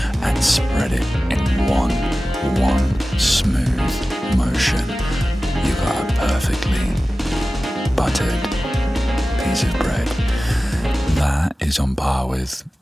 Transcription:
0.04 high bongo, high conga
0.14 detuned saw bass A#1, kick, ride
0.25 overdriven electric guitar G#3, grand piano C4 C#4 G#4, high bongo
0.35 overdriven electric guitar A#4, snare, ride, high conga
0.48 detuned saw bass A#1, snare
0.57 overdriven electric guitar C4, grand piano C4 C#4 G#4, kick, ride, high bongo
0.70 overdriven electric guitar F4, high conga
0.79 detuned saw bass A#1, kick, ride, high bongo
1.01 overdriven electric guitar D#4, snare, ride, high conga
1.14 detuned saw bass F2, overdriven electric guitar G#3, grand piano C4 C#4 A#4, kick, high bongo, low conga
1.36 overdriven electric guitar D#4, high bongo, high conga
1.46 detuned saw bass A#1, overdriven electric guitar G#3, kick, ride
1.58 grand piano D#4 F4 G#4, overdriven electric guitar F4
1.68 overdriven electric guitar F3, kick, ride
1.81 high bongo, high conga
1.90 detuned saw bass F1, overdriven electric guitar F4, snare, ride
2.02 overdriven electric guitar F3, grand piano D#4 F4 G#4
2.12 snare, ride, high bongo, high conga
2.24 detuned saw bass F1
2.34 grand piano D#4 F4 G#4, ride, high bongo
2.47 high conga
2.56 detuned saw bass C2, overdriven electric guitar A#3, kick, ride
2.68 overdriven electric guitar A#3, grand piano D#4 F4 C5, high bongo
2.78 ride, high conga
2.90 detuned saw bass F1, kick, high bongo
3.00 snare, ride
3.12 overdriven electric guitar F3, kick, high conga
3.22 detuned saw bass F1, overdriven electric guitar G#3, ride, high bongo
3.44 kick, ride, high bongo
3.56 high conga
3.66 detuned saw bass F1, kick, ride
3.78 overdriven electric guitar D#3, grand piano D#4 F4 G#4, high bongo
3.88 overdriven electric guitar F4, snare, ride, high conga
4.00 detuned saw bass F1, snare, high bongo
4.10 overdriven electric guitar G#3, grand piano D#4 F4 G#4, snare, ride
4.22 overdriven electric guitar C4, high conga
4.32 detuned saw bass C2, kick, ride, high bongo
4.54 overdriven electric guitar A#3, snare, ride, high bongo, high conga
4.67 detuned saw bass F1, overdriven electric guitar D#3, grand piano D#4 F4 G#4, kick
4.77 ride
4.89 overdriven electric guitar A#3, high bongo, high conga
4.98 detuned saw bass F1, overdriven electric guitar D#3, ride
5.11 overdriven electric guitar C4, snare, high bongo
5.20 overdriven electric guitar F3, kick, ride
5.33 high conga
5.42 detuned saw bass F1, overdriven electric guitar F4, snare, ride, high bongo
5.55 overdriven electric guitar F3, grand piano D#4 F4 G#4
5.64 snare, ride, high bongo, high conga
5.77 detuned saw bass F1
5.87 grand piano D#4 F4 G#4, ride
5.99 high bongo, high conga
6.09 detuned saw bass C2, overdriven electric guitar A#3, kick, ride
6.21 overdriven electric guitar A#3, grand piano D#4 F4 C5, high bongo
6.30 ride, high conga
6.43 detuned saw bass F1, kick
6.53 snare, ride, high bongo
6.65 overdriven electric guitar F3, kick, high conga
6.75 detuned saw bass F1, overdriven electric guitar G#3, ride, high bongo
6.97 kick, ride
7.09 high bongo, high conga
7.19 detuned saw bass F1, snare, ride
7.26 snare, ride
7.32 overdriven electric guitar D#3, grand piano D#4 F4 G#4, snare, ride, high bongo
7.36 snare, ride
7.41 overdriven electric guitar F4, snare, ride, high conga
7.54 detuned saw bass F1, snare
7.63 overdriven electric guitar G#3, grand piano D#4 F4 G#4, snare, ride, high bongo
7.76 overdriven electric guitar C4, high conga
7.85 detuned saw bass C2, kick, ride, high bongo
7.98 low conga
8.07 overdriven electric guitar D#3, snare, ride, high conga
8.20 detuned saw bass F1, overdriven electric guitar A#3, grand piano D#4 F4 A#4, kick, high bongo
8.29 overdriven electric guitar F3, ride
8.42 overdriven electric guitar D#4, high bongo, high conga
8.51 detuned saw bass F1, overdriven electric guitar F3, snare, ride
8.64 overdriven electric guitar D#3, grand piano C4 C#4 G#4
8.73 overdriven electric guitar A#3, kick, ride
8.85 high bongo, high conga
8.95 detuned saw bass A#1, overdriven electric guitar A#4, snare, ride
9.08 overdriven electric guitar A#3, grand piano C4 C#4 G#4
9.18 snare, ride, high bongo, high conga
9.30 detuned saw bass A#1
9.40 grand piano C4 C#4 G#4, ride, high bongo
9.53 high conga
9.62 detuned saw bass F1, overdriven electric guitar D#4, kick, ride
9.74 grand piano C4 C#4 C5, overdriven electric guitar D#4, high bongo
9.84 ride, high conga
9.96 detuned saw bass A#1, kick, high bongo
10.06 snare, ride
10.18 overdriven electric guitar A#3, kick, high conga
10.28 detuned saw bass A#1, overdriven electric guitar C4, ride, high bongo
10.50 kick, ride, high bongo
10.62 high conga
10.72 detuned saw bass A#1, kick, ride
10.85 overdriven electric guitar G#3, grand piano C4 C#4 G#4, high bongo
10.94 overdriven electric guitar A#4, snare, ride, high conga
11.06 detuned saw bass A#1, snare, high bongo
11.16 overdriven electric guitar C4, grand piano C4 C#4 G#4, snare, ride

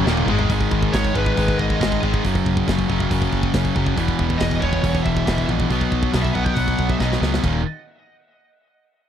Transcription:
Already playing: string section D#3 F#3 A#3 F#4 A#4
0.05 picked electric bass D#1, distorted electric guitar D#2 A#2 D#3, snare
0.17 high tom
0.26 picked electric bass G#1, distorted electric guitar G#2 D#3 G#3, mid tom
0.39 floor tom
0.49 picked electric bass G#1, distorted electric guitar G#2 D#3 G#3, kick, open hi-hat
0.61 kick
0.71 picked electric bass G#1, kick
0.82 kick
0.93 picked electric bass G#1, distorted electric guitar G#2 D#3 G#3, lead electric guitar C#5, kick, snare, open hi-hat
1.04 kick
1.14 picked electric bass G#1, distorted electric guitar G#2 D#3 G#3, lead electric guitar B4, kick
1.26 kick
1.37 picked electric bass G#1, distorted electric guitar G#2 D#3 G#3, kick, open hi-hat
1.48 kick
1.58 picked electric bass G#1, lead electric guitar D#5, kick
1.70 kick
1.80 picked electric bass G#1, distorted electric guitar G#2 D#3 G#3, kick, snare, open hi-hat
1.92 kick
2.02 picked electric bass G#1, distorted electric guitar G#2 D#3 G#3, kick
2.14 kick
2.25 picked electric bass F#1, distorted electric guitar F#2 C#3 F#3, kick, open hi-hat
2.35 kick
2.46 picked electric bass F#1, kick
2.57 kick
2.68 picked electric bass F#1, distorted electric guitar F#2 C#3 F#3, kick, snare, open hi-hat
2.79 kick
2.89 picked electric bass F#1, distorted electric guitar F#2 C#3 F#3, kick
3.00 kick
3.11 picked electric bass F#1, distorted electric guitar F#2 C#3 F#3, kick, open hi-hat
3.22 kick
3.33 picked electric bass F#1, kick
3.43 kick
3.54 picked electric bass F#1, distorted electric guitar F#2 C#3 F#3, kick, snare, open hi-hat
3.65 kick
3.76 picked electric bass F#1, distorted electric guitar F#2 C#3 F#3, kick
3.86 kick
3.97 picked electric bass E1, distorted electric guitar E2 B2 E3, kick, open hi-hat
4.08 kick
4.19 picked electric bass E1, kick
4.30 kick
4.38 picked electric bass E1, distorted electric guitar E2 B2 E3, lead electric guitar D#5, kick, snare, open hi-hat
4.51 kick
4.60 picked electric bass E1, distorted electric guitar E2 B2 E3, lead electric guitar C#5, kick
4.73 kick
4.82 picked electric bass E1, distorted electric guitar E2 B2 E3, kick, open hi-hat
4.95 kick
5.03 picked electric bass E1, lead electric guitar E5, kick
5.17 kick
5.26 picked electric bass E1, distorted electric guitar E2 B2 E3, kick, snare, open hi-hat
5.38 kick
5.48 picked electric bass A#1, distorted electric guitar E2 B2 E3, kick
5.60 kick
5.70 picked electric bass B1, distorted electric guitar B2 F#3 B3, kick, open hi-hat
5.81 kick
5.92 picked electric bass B1, kick
6.03 kick
6.13 picked electric bass B1, distorted electric guitar B2 F#3 B3, kick, snare, open hi-hat
6.22 lead electric guitar E5, kick
6.34 picked electric bass B1, distorted electric guitar B2 F#3 B3, lead electric guitar F#5, kick
6.43 lead electric guitar G5, kick
6.55 picked electric bass B1, distorted electric guitar B2 F#3 B3, lead electric guitar F#5, kick, open hi-hat
6.68 kick
6.79 picked electric bass B1, kick
6.89 lead electric guitar E5, kick
6.99 picked electric bass B1, distorted electric guitar B2 F#3 B3, lead electric guitar D#5, kick, snare
7.13 snare
7.20 picked electric bass C#2, distorted electric guitar B2 F#3 B3, snare
7.34 snare
7.42 picked electric bass D#1, distorted electric guitar D#2 A#2 D#3, kick, crash

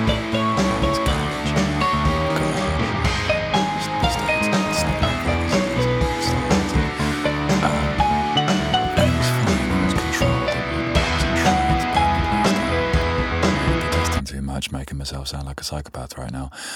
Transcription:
Already playing: picked electric bass A2
0.06 overdriven electric guitar A2 E3 A3 C#4 E4, clean electric guitar D5, kick, open hi-hat
0.32 picked electric bass A2, clean electric guitar C#5, open hi-hat
0.56 overdriven electric guitar A2 E3 A3 C#4 E4, snare, open hi-hat
0.70 picked electric bass A1
0.81 picked electric bass C#2, overdriven electric guitar A2 E3 A3 C#4 E4, clean electric guitar C#5, kick, open hi-hat
1.06 picked electric bass D2, overdriven electric guitar D3 A3 D4 F#4, clean electric guitar D5, kick, open hi-hat
1.31 open hi-hat
1.44 picked electric bass D2
1.55 overdriven electric guitar D3 A3 D4 F#4, snare, open hi-hat
1.80 overdriven electric guitar D3 A3 D4 F#4, clean electric guitar C#5, open hi-hat
1.93 picked electric bass D2
2.04 picked electric bass D#2, overdriven electric guitar D#3 A#3 C#4 G4, kick, open hi-hat
2.30 picked electric bass D#3, open hi-hat
2.43 snare
2.53 overdriven electric guitar D#3 A#3 C#4 G4, snare
2.67 picked electric bass D#2
2.78 picked electric bass A1, overdriven electric guitar D#3 A#3 C#4 G4, mid tom
2.92 floor tom
3.04 picked electric bass G#1, overdriven electric guitar G#3 C4 D#4 G#4, kick, crash
3.28 picked electric bass G#1, overdriven electric guitar C4, clean electric guitar D#5
3.53 overdriven electric guitar G#3, clean electric guitar G#5, snare, open hi-hat
3.77 overdriven electric guitar C4
4.02 overdriven electric guitar A#4, clean electric guitar F5, kick, open hi-hat
4.15 picked electric bass G#1
4.27 overdriven electric guitar C4, clean electric guitar D#5
4.41 picked electric bass G#2
4.51 overdriven electric guitar D#4, snare, open hi-hat
4.66 picked electric bass G#1
4.77 picked electric bass D#2, overdriven electric guitar G#3
4.89 kick
5.00 picked electric bass E1, overdriven electric guitar E2 E3 B3 D4 G#4, clean electric guitar E5, kick, open hi-hat
5.26 picked electric bass E2, overdriven electric guitar B2, clean electric guitar D5
5.51 overdriven electric guitar E3, clean electric guitar C#5, snare, open hi-hat
5.76 picked electric bass B1, overdriven electric guitar B3, clean electric guitar B4
6.01 overdriven electric guitar G#4, kick, open hi-hat
6.25 picked electric bass E1, overdriven electric guitar B3
6.50 picked electric bass E2, overdriven electric guitar D4, snare, open hi-hat
6.74 picked electric bass D2, overdriven electric guitar D3 F#3 A3 D4 F#4, kick
6.99 picked electric bass D2, overdriven electric guitar D3, transistor combo organ E4 A4 F#5 D6, open hi-hat
7.24 picked electric bass D2, overdriven electric guitar A3, clean electric guitar D5
7.49 overdriven electric guitar D3, snare, open hi-hat
7.73 overdriven electric guitar A3
7.98 overdriven electric guitar F#4, clean electric guitar G#5, kick, open hi-hat
8.10 picked electric bass D2
8.23 overdriven electric guitar A3
8.36 picked electric bass D3, clean electric guitar F#5
8.48 overdriven electric guitar E4, snare, open hi-hat
8.59 picked electric bass D2
8.72 picked electric bass A1, overdriven electric guitar D3, clean electric guitar F#5
8.85 kick
8.97 picked electric bass B1, overdriven electric guitar B2 E3 B3 E4 F#4, transistor combo organ B4 B5, clean electric guitar E5, kick, open hi-hat
9.20 picked electric bass B2, overdriven electric guitar E3
9.46 overdriven electric guitar E3, snare, open hi-hat
9.70 picked electric bass F#2, overdriven electric guitar B3
9.84 kick
9.94 overdriven electric guitar F#4, clean electric guitar D5, kick, open hi-hat
10.21 picked electric bass B1, overdriven electric guitar B3, clean electric guitar C#5, kick
10.46 overdriven electric guitar E4, clean electric guitar D5
10.70 overdriven electric guitar E3
10.95 overdriven electric guitar E2 B2 E3 G#3 B3 E4 G#4, picked electric bass E2, transistor combo organ F#4 B4 E5 G#5, clean electric guitar E5, kick, crash
11.20 kick
11.33 picked electric bass E2
11.44 overdriven electric guitar E2 B2 E3 G#3 B3 E4 G#4, clean electric guitar F#5, snare, crash
11.68 overdriven electric guitar E2 B2 E3 G#3 B3 E4 G#4, picked electric bass E3, kick
11.93 overdriven electric guitar E2 B2 E3 G#3 B3 E4 G#4, picked electric bass E2, clean electric guitar G#5, crash
12.19 kick
12.31 picked electric bass G#2
12.43 overdriven electric guitar E2 B2 E3 G#3 B3 E4 G#4, clean electric guitar E5, snare, crash
12.68 overdriven electric guitar E2 B2 E3 G#3 B3 E4 G#4, picked electric bass E2
12.72 clean electric guitar B4
12.93 overdriven electric guitar E2 B2 E3 G#3 B3 E4 G#4, picked electric bass E2, kick, crash
13.18 kick
13.31 picked electric bass E2
13.42 overdriven electric guitar E2 B2 E3 G#3 B3 E4 G#4, snare, crash
13.66 overdriven electric guitar E2 B2 E3 G#3 B3 E4 G#4, picked electric bass E3, kick
13.90 overdriven electric guitar E2 B2 E3 G#3 B3 E4 G#4, picked electric bass E2, crash
14.17 kick

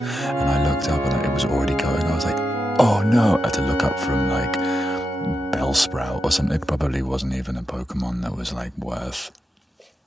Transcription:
Already playing: tuba B2
0.19 tuba C#3, trombone C#4, flugelhorn F4, trumpet F5
0.50 tuba G#2
0.82 tuba C#3, trombone G#3, flugelhorn F4, trumpet C#5
1.15 tuba B2
1.48 tuba C#3, trombone G#3, flugelhorn G#4, trumpet F5
1.83 tuba F2
2.16 tuba G#2, trombone C#4, trumpet F5
2.53 trombone B3
2.88 tuba F#2, trombone C#4, flugelhorn A#4, trumpet F#5

